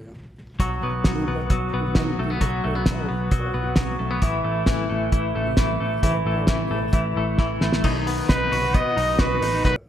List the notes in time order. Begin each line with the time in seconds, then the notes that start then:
0.60 B1 F#3, kick, closed hi-hat
0.83 B1 B3
1.04 B1 F#3, kick, snare, closed hi-hat
1.28 B1 B3
1.50 B1 F#3, kick, closed hi-hat
1.74 B1 B3
1.95 B1 F#3, kick, snare, closed hi-hat
2.19 B1 A3
2.30 B3
2.41 B1 F#3, kick, closed hi-hat
2.64 B1 A3
2.75 B3
2.86 B1 F#3, kick, snare, closed hi-hat
3.09 B1 B3
3.31 B1 F#3, kick, closed hi-hat
3.54 B1 B3
3.76 B1, kick, snare, closed hi-hat
3.99 B1 A3
4.11 B3
4.22 A1 E3, kick, closed hi-hat
4.44 A1 A3
4.66 A1 E3, kick, snare, closed hi-hat
4.89 A1 A3
5.12 A1 E3, kick, closed hi-hat
5.36 A1 A3
5.57 A1 E3, kick, snare, closed hi-hat
5.80 A1 A3
6.03 A1 E3, kick, closed hi-hat
6.25 A1 A3
6.47 A1 E3, kick, snare, closed hi-hat
6.71 A1 A3
6.93 A1 E3, kick, closed hi-hat
7.16 A1 A3
7.38 A1 E3, kick, snare
7.61 A1 A3, snare
7.73 snare
7.84 B1 D#3, kick, crash
8.07 B3, open hi-hat
8.29 B1 D#4 B4, kick, snare, closed hi-hat
8.52 B1 F#4, open hi-hat
8.74 B3 D#5, kick, closed hi-hat
8.97 B1 D#4, open hi-hat
9.19 B1 F#4 B4, kick, snare, closed hi-hat
9.42 A1 D#4, open hi-hat
9.65 B1 D#3 B4, kick, closed hi-hat